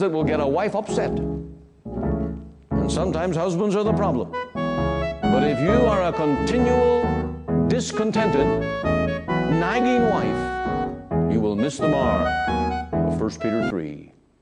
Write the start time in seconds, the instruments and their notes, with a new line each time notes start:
0.20 grand piano E2 E3 G#3 B3 G#4
0.88 grand piano B1 B2 E3 G#3 B3 G#4
1.11 grand piano C#2 C#3 E3 G#3 C#4 G#4
1.85 grand piano A#1
1.92 grand piano B1
1.97 grand piano C2
2.02 grand piano C#2 C#3 E3 A3 C#4 A4
2.71 grand piano C#2 C#3 E3 A3 C#4 A4
2.94 grand piano D#2 D#3 F#3 B3 F#4
3.85 grand piano E2 E3 G#3 B3 G#4
4.33 bandoneon B4
4.55 grand piano B1 B2 E3 G#3 B3 G#4, bandoneon C#5
4.77 grand piano C#2 C#3 E3 G#3 C#4 G#4
5.01 bandoneon E5
5.23 grand piano G#1 G#2 E3 G#3 C#4 G#4, bandoneon F#5
5.46 bandoneon E5
5.67 grand piano C#2 C#3 E3 A3 C#4 A4, bandoneon D#5
5.90 bandoneon C#5
6.13 bandoneon A4
6.36 grand piano C#2 C#3 E3 A3 C#4 A4
6.58 grand piano D#2 D#3 F#3 B3 F#4
7.03 grand piano D#2 D#3 F#3 B3 F#4
7.48 grand piano E2 E3 G#3 B3 G#4
7.93 bandoneon G#4
8.15 grand piano B1 B2 E3 G#3 B3 G#4, bandoneon A4
8.37 grand piano A1 A2 E3 A3 C#4 A4
8.61 bandoneon C#5
8.83 grand piano E1 E2 E3 A3 C#4 A4, bandoneon D#5
9.07 bandoneon C#5
9.28 grand piano B1 B2 E3 F#3 B3 F#4, bandoneon B4
9.51 bandoneon A4
9.74 bandoneon F#4
9.97 grand piano F#1 F#2 E3 F#3 B3 F#4
10.19 grand piano B1 B2 D#3 F#3 B3 F#4
10.65 grand piano F#1 F#2 D#3 F#3 B3 F#4
11.11 grand piano E2 E3 G#3 B3 G#4
11.58 bandoneon C#5
11.79 grand piano B1 B2 E3 G#3 B3 G#4, bandoneon D#5
12.01 grand piano D#2 D#3 F#3 B3 F#4
12.25 bandoneon F#5
12.47 grand piano D#2 D#3 F#3 B3 F#4, bandoneon G#5
12.71 bandoneon F#5
12.92 grand piano E2 D3 E3 G#3 B3 E4
13.40 bandoneon E5
13.60 grand piano B1 B2 D3 G#3 B3 E4, bandoneon F5